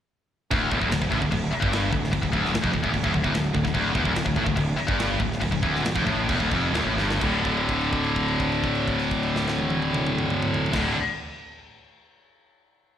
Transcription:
0.51 D1 D2, kick, crash
0.71 E1 E2, kick, crash
0.81 D1 D2, kick
0.91 D1 D2, snare, crash
1.01 D1 D2, kick
1.10 A1 A2, kick, crash
1.20 D1 D2, kick
1.31 D1 D2, kick, crash
1.51 muted distorted electric guitar stroke, muted picked electric bass stroke, crash
1.60 G1 G2, kick
1.73 snare, crash
1.91 D1 D2, kick, crash
2.04 snare
2.11 D1 D2, kick, crash
2.22 D1 D2, kick
2.32 D1 D2, kick, crash
2.45 snare
2.53 D1 D2, snare, crash
2.62 F1 F2, kick
2.73 D1 D2, kick, crash
2.83 E1 E2, kick
2.93 D1 D2, kick, crash
3.04 D1 D2, kick
3.13 D1 D2, kick, crash
3.24 E1 E2, kick
3.34 D1 D2, snare, crash
3.54 D1 D2, kick, crash
3.64 D1 D2, kick, snare
3.74 D1 D2, kick, crash
3.95 E1 E2, kick, crash
4.04 D1 D2, kick
4.14 D1 D2, snare, crash
4.25 D1 D2, kick
4.36 A1 A2, kick, crash
4.45 D1 D2, kick
4.56 D1 D2, kick, crash
4.77 muted distorted electric guitar stroke, muted picked electric bass stroke, crash
4.87 G1 G2, kick
4.99 snare, crash
5.20 D1 D2, kick, crash
5.32 snare
5.40 D1 D2, kick, crash
5.51 D1 D2, kick
5.62 D1 D2, kick, crash
5.75 snare
5.83 D1 D2, snare, crash
5.95 F1 F2, kick
6.06 A1 A2, kick, crash
6.29 E1 E2, kick, crash
6.40 D1 D2, kick
6.51 F1 F2, kick, crash
6.73 D1 D2, snare, crash
6.85 A1 A2
6.96 G1 G2, snare
7.11 snare
7.20 D1 D2 A2, kick, crash
7.24 D3
7.45 kick, crash
7.57 crash
7.69 kick, crash
7.81 crash
7.93 kick, crash
8.04 crash
8.16 kick, crash
8.28 crash
8.40 kick, crash
8.52 crash
8.63 kick, crash
8.75 crash
8.88 kick, crash
8.99 crash
9.11 kick, crash
9.23 crash
9.36 snare
9.48 snare
9.58 high tom
9.70 high tom
9.82 high tom
9.94 mid tom
10.07 mid tom
10.18 mid tom
10.30 mid tom
10.42 mid tom
10.54 floor tom
10.66 floor tom
10.71 D1 D2 A2, kick, snare, crash
10.76 D3

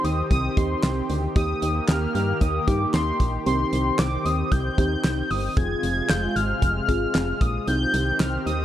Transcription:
Already playing: D#3 C4 G4
0.04 D#2 D#6, closed hi-hat
0.31 C2 D#6, kick, closed hi-hat
0.57 D#2 C4 D#4 G4 C6, kick, closed hi-hat
0.83 C2, snare, clap, closed hi-hat
1.10 D2, closed hi-hat
1.36 D#2 D#3 A#3 D#4 G4 D#6, kick, closed hi-hat
1.62 D#2, closed hi-hat
1.88 D#2 F6, snare, clap, closed hi-hat
2.15 G2, closed hi-hat
2.41 D#2 D#6, kick, closed hi-hat
2.67 G2 A#3 D#4 G4 D6, kick, closed hi-hat
2.94 D#2 C6, snare, clap, closed hi-hat
3.20 A#1, kick, closed hi-hat
3.46 C2 C4 D#4 G4 C6, closed hi-hat
3.73 C2, closed hi-hat
3.99 C2 D6, snare, clap, closed hi-hat
4.25 D#2 D#6, closed hi-hat
4.52 C2 G6, kick, closed hi-hat
4.78 D#2 C4 D#4 G4, kick, closed hi-hat
5.04 C2, snare, clap, closed hi-hat
5.31 G1 D#6, open hi-hat
5.57 F1 C3 G#3 C4 F4 G#4 G#6, kick, closed hi-hat
5.83 F1, closed hi-hat
6.09 F1 G6, snare, clap, closed hi-hat
6.36 G#1 F6, closed hi-hat
6.62 F1, kick, closed hi-hat
6.89 G#1 C4 F4 G#4, kick, closed hi-hat
7.15 F1, snare, clap, closed hi-hat
7.41 A#1 D#6, kick, closed hi-hat
7.67 C2 D#3 C4 D#4 G4 G6, closed hi-hat
7.94 C2, closed hi-hat
8.20 C2 F6, snare, clap, closed hi-hat
8.46 D#2 D#6, closed hi-hat

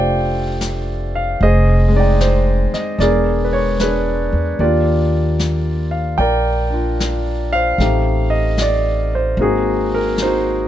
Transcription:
Already playing: F1 A3 C4 D4 F4 G4 A4 C5 D5 F5 G5
0.61 snare, hi-hat pedal
1.15 F5
1.41 F1 G#4 C5 D#5, brush sweep
1.88 G#3 C4
1.95 D#4 D5
2.00 G5
2.21 C5, snare, hi-hat pedal
2.72 D#5, muted upright bass stroke, snare
2.98 E1 G#3 B3 D4 A#4 D5, brush sweep, snare
3.02 G#4
3.45 B4
3.53 C#5
3.79 G#4 B4, snare, hi-hat pedal
3.84 D4
4.32 E2
4.59 D#2 A#3 D4 F4 G4 D5, brush sweep
4.63 F4
5.39 snare, hi-hat pedal
5.91 F5
6.18 A#1 A#4 D5 G5, brush sweep
6.70 D4 F4
7.00 snare, hi-hat pedal
7.53 C5 F5
7.78 A1 A3 C4 D#4 G4, brush sweep, snare
8.30 D#5
8.58 D5, snare, hi-hat pedal
9.15 C5
9.37 G#1 A#3 C4 D#4 F#4, brush sweep
9.42 C4 D#4 G#4
9.94 A#4
10.18 snare, hi-hat pedal
10.22 D#4 F#4 C5

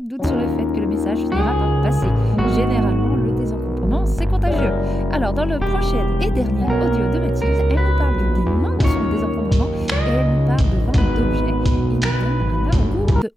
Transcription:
0.19 F#3 C#4
0.24 D#2 D#4 F4
0.30 A#4
1.32 C#2 G#4
2.02 A1
2.33 G#3 A#3
2.38 G#1 B3 D#4 F#4
2.44 A#4
3.10 B1
3.82 G#1
4.18 G1
4.47 G3 C#4
4.53 F#1 F#3 E4
4.58 A#4
5.60 E1 G4
6.31 C2
6.61 B3 C#4
6.67 B1 D#4 F#4 A#4
6.73 C#5
7.39 C#2 A#4
7.77 B4
8.11 A#1
8.46 E2
8.76 F#3 C#4, kick
8.80 D#2 D#4 C#5, closed hi-hat
8.85 F4 A#4
9.52 kick, closed hi-hat
9.88 C#2 D#5, finger snap, closed hi-hat
10.58 A1, kick, closed hi-hat
10.90 G#3 B3, kick, closed hi-hat
10.95 G#1 D#4 F#4 B4
11.02 B4
11.66 B1, kick, closed hi-hat
12.02 B4, finger snap, closed hi-hat
12.39 G#1
12.72 G1, kick, closed hi-hat
13.04 G3 C#4, closed hi-hat
13.08 F#1 E4, kick
13.13 F#3 A#4

